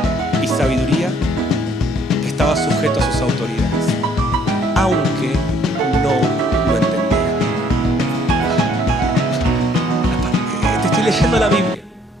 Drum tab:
RD |x--x--x--x--x--x--x--x--|x--x--x--x--x--x--x--x--|x--x--x--x--x--x--x--x--|x--x--x--x--x--x--x--x--|
SD |o--o--o--o--o-----o-----|o--o--o-----o-----o-----|o--o--o--o--o-----o-----|---o--o--o--o-----o-----|
FT |------------------------|------------------------|------------------------|------------------------|
BD |o-----------o--o--------|o-----------o--o--------|o-----------o--o--------|o-----------o--o--------|

RD |x--x--x--x--x--x--x--x--|x--x--x--x--x--x--x--x--|x--x--x--x--x--x--x--x--|x--x--x--x--x--x--x-----|
SD |o-----o-----------o-----|---o--o--o--------o-----|o-----o-----------o-----|o--o--o--o--o-----o--o--|
FT |------------------------|------------------------|------------------------|-----------------------o|
BD |o-----------o--o--------|o-----------o--o--------|o-----------o--o--------|o-----------o--o--------|

RD |x--x--x--x--x--x--x--x--|x--x--x--x--x--x--x--x--|
SD |---o--o-----o-----o-----|o--o--o-----------o-----|
FT |------------------------|------------------------|
BD |o-----------o--o--------|o-----------o--o--------|